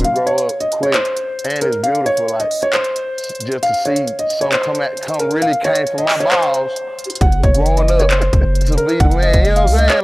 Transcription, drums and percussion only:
0.04 closed hi-hat
0.16 closed hi-hat
0.27 closed hi-hat
0.38 closed hi-hat
0.49 closed hi-hat
0.60 closed hi-hat
0.72 closed hi-hat
0.83 closed hi-hat
0.94 clap, closed hi-hat
1.05 closed hi-hat
1.17 closed hi-hat
1.39 closed hi-hat
1.45 closed hi-hat
1.50 closed hi-hat
1.56 closed hi-hat
1.61 closed hi-hat
1.73 closed hi-hat
1.84 closed hi-hat
1.95 closed hi-hat
2.06 closed hi-hat
2.17 closed hi-hat
2.28 closed hi-hat
2.40 closed hi-hat
2.51 open hi-hat
2.62 closed hi-hat
2.73 clap, closed hi-hat
2.84 closed hi-hat
2.96 closed hi-hat
3.18 closed hi-hat
3.24 closed hi-hat
3.29 closed hi-hat
3.35 closed hi-hat
3.40 closed hi-hat
3.52 closed hi-hat
3.63 closed hi-hat
3.74 closed hi-hat
3.85 closed hi-hat
3.96 closed hi-hat
4.08 closed hi-hat
4.19 closed hi-hat
4.30 closed hi-hat
4.41 closed hi-hat
4.52 clap, closed hi-hat
4.63 closed hi-hat
4.75 closed hi-hat
4.97 closed hi-hat
5.03 closed hi-hat
5.08 closed hi-hat
5.14 closed hi-hat
5.20 closed hi-hat
5.31 closed hi-hat
5.42 closed hi-hat
5.53 closed hi-hat
5.64 closed hi-hat
5.75 closed hi-hat
5.87 closed hi-hat
5.98 closed hi-hat
6.09 clap, open hi-hat
6.20 closed hi-hat
6.31 clap, closed hi-hat
6.43 closed hi-hat
6.54 closed hi-hat
6.76 closed hi-hat
6.99 closed hi-hat
7.04 closed hi-hat
7.10 closed hi-hat
7.15 closed hi-hat
7.21 kick, closed hi-hat
7.32 closed hi-hat
7.43 kick, closed hi-hat
7.54 closed hi-hat
7.66 closed hi-hat
7.77 closed hi-hat
7.88 closed hi-hat
7.99 closed hi-hat
8.11 clap, closed hi-hat
8.22 closed hi-hat
8.33 kick, closed hi-hat
8.55 closed hi-hat
8.61 closed hi-hat
8.67 closed hi-hat
8.72 closed hi-hat
8.78 closed hi-hat
8.89 closed hi-hat
9.00 kick, closed hi-hat
9.11 closed hi-hat
9.22 closed hi-hat
9.34 kick, closed hi-hat
9.45 closed hi-hat
9.56 closed hi-hat
9.67 open hi-hat
9.78 closed hi-hat
9.90 clap, closed hi-hat

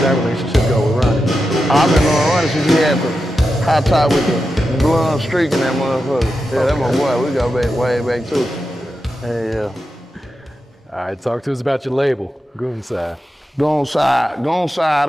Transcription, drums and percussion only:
0.54 kick, open hi-hat
1.02 kick
1.26 snare
1.50 snare
1.74 snare
1.86 snare
1.96 kick, crash
2.57 snare
2.68 snare, open hi-hat
3.38 kick, open hi-hat
3.86 kick
4.09 snare, open hi-hat
4.57 kick
4.80 kick, open hi-hat
5.51 snare, open hi-hat
6.22 kick, open hi-hat
6.69 kick
6.83 snare
6.92 snare, open hi-hat
7.40 kick
7.63 kick, open hi-hat
8.24 snare
8.34 snare, open hi-hat
9.05 kick, open hi-hat
9.52 kick
9.65 snare
9.75 snare, open hi-hat
10.23 kick
10.46 kick, open hi-hat
11.07 snare
11.17 snare, open hi-hat
11.88 kick, open hi-hat
12.36 kick
12.61 snare
12.83 high tom
13.07 mid tom
13.18 floor tom

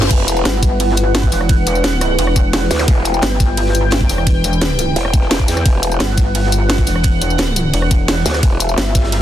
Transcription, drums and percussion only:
0.02 snare, tambourine
0.10 kick, closed hi-hat, ride, crash
0.28 closed hi-hat, tambourine
0.37 tambourine
0.45 snare, closed hi-hat, ride
0.55 snare
0.62 kick, closed hi-hat, tambourine
0.80 closed hi-hat, open hi-hat, ride
0.89 snare
0.97 closed hi-hat, tambourine
1.14 snare, closed hi-hat, ride
1.23 kick, closed hi-hat
1.32 snare, closed hi-hat, open hi-hat, tambourine
1.41 cross-stick
1.49 kick, closed hi-hat, ride
1.67 closed hi-hat, tambourine
1.75 tambourine
1.84 snare, closed hi-hat, ride
2.01 cross-stick, closed hi-hat, tambourine
2.19 closed hi-hat, ride
2.27 cross-stick
2.36 kick, closed hi-hat, tambourine
2.53 snare, closed hi-hat, ride
2.62 snare
2.71 snare, closed hi-hat, open hi-hat, tambourine
2.75 snare, closed hi-hat
2.79 cross-stick, snare, closed hi-hat, tambourine
2.88 kick, closed hi-hat, ride
3.05 closed hi-hat, tambourine
3.14 tambourine
3.22 snare, closed hi-hat, ride
3.32 snare
3.39 kick, snare, closed hi-hat, tambourine
3.57 closed hi-hat, open hi-hat, ride
3.66 snare
3.75 closed hi-hat, tambourine
3.91 snare, closed hi-hat, ride
4.00 kick, closed hi-hat
4.09 snare, closed hi-hat, open hi-hat, tambourine
4.18 cross-stick
4.27 kick, closed hi-hat, ride
4.44 closed hi-hat, tambourine
4.53 tambourine
4.61 snare, closed hi-hat, ride
4.79 closed hi-hat, tambourine
4.96 closed hi-hat, ride
5.05 cross-stick
5.13 kick, closed hi-hat, tambourine
5.22 snare
5.31 snare, closed hi-hat, ride
5.39 kick, snare
5.48 snare, closed hi-hat, open hi-hat, tambourine
5.56 cross-stick, snare, tambourine
5.66 kick, closed hi-hat, ride
5.83 closed hi-hat, tambourine
5.92 tambourine
6.00 snare, closed hi-hat, ride
6.09 snare
6.17 kick, snare, closed hi-hat, tambourine
6.35 closed hi-hat, open hi-hat, ride
6.43 snare
6.52 closed hi-hat, tambourine
6.69 snare, closed hi-hat, ride
6.78 kick, closed hi-hat
6.87 snare, closed hi-hat, open hi-hat, tambourine
6.96 cross-stick
7.03 kick, closed hi-hat, ride
7.21 closed hi-hat, tambourine
7.30 tambourine
7.38 snare, closed hi-hat, ride
7.56 closed hi-hat, tambourine
7.73 closed hi-hat, ride
7.82 cross-stick
7.91 kick, closed hi-hat, tambourine
8.08 snare, closed hi-hat, ride
8.17 snare
8.26 snare, closed hi-hat, open hi-hat, tambourine
8.29 snare, closed hi-hat
8.34 cross-stick, snare, closed hi-hat, tambourine
8.43 kick, closed hi-hat, ride
8.60 closed hi-hat, tambourine
8.69 tambourine
8.78 snare, closed hi-hat, ride
8.87 snare
8.95 kick, snare, closed hi-hat, tambourine
9.04 snare, closed hi-hat
9.12 snare, closed hi-hat, ride

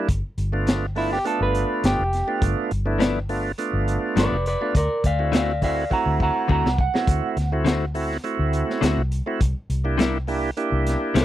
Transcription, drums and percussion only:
0.09 kick, closed hi-hat
0.38 closed hi-hat
0.67 snare, closed hi-hat
0.96 open hi-hat
1.13 snare
1.25 closed hi-hat
1.55 closed hi-hat
1.84 snare, closed hi-hat
2.13 snare, closed hi-hat
2.42 kick, closed hi-hat
2.71 closed hi-hat
3.00 snare, closed hi-hat
3.29 open hi-hat
3.58 closed hi-hat
3.88 closed hi-hat
4.17 snare, closed hi-hat
4.46 closed hi-hat
4.75 kick, closed hi-hat
5.04 kick, closed hi-hat
5.33 snare, closed hi-hat
5.62 kick, open hi-hat
5.91 kick
6.20 kick
6.49 kick
6.66 snare
6.78 kick
6.95 snare
7.07 kick, closed hi-hat
7.37 snare, closed hi-hat
7.66 snare, closed hi-hat
7.95 open hi-hat
8.12 snare
8.24 closed hi-hat
8.53 closed hi-hat
8.70 snare
8.82 snare, closed hi-hat
9.12 closed hi-hat
9.41 kick, closed hi-hat
9.70 closed hi-hat
9.99 snare, closed hi-hat
10.28 open hi-hat
10.57 closed hi-hat
10.86 snare, closed hi-hat
11.15 snare, closed hi-hat

